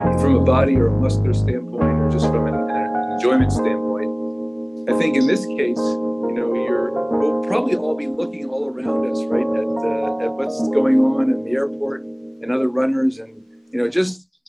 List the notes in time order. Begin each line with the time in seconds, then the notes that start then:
Already playing: D#5 G#5
0.04 F1 F3 A#3 D#4 G#4 C5
0.75 G#1
1.78 D#2 A#3 D#4 G#4 C#5
2.22 A#3 D#4 G#4 C5 D#5
2.53 F5
2.70 G#5
2.95 F#5
3.40 G1
3.56 A#3 D#4 G#4 C5
4.89 A#3 D#4 G#4 C5
5.76 A#3 D#4 G#4 C5
6.23 F4 A#4
6.51 G4 C5
6.68 G#4 C#5
6.96 C5 F5
7.11 A#3 D#4 G#4 A#4
7.20 C5
8.86 A#3 D#4 G#4 C#5
9.31 A#3 D#4 G#4 C5
9.40 C#5
9.76 F5 A#5
10.03 C#5 F#5
10.47 A#4 D#5
10.60 A#3 D#4
10.67 G#4 C5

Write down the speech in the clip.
from a body or a muscular standpoint or just from an, an enjoyment standpoint. I think in this case, you know, you're we'll probably all be looking all around us, right, at uh, at what's going on in the airport and other runners, and you know, just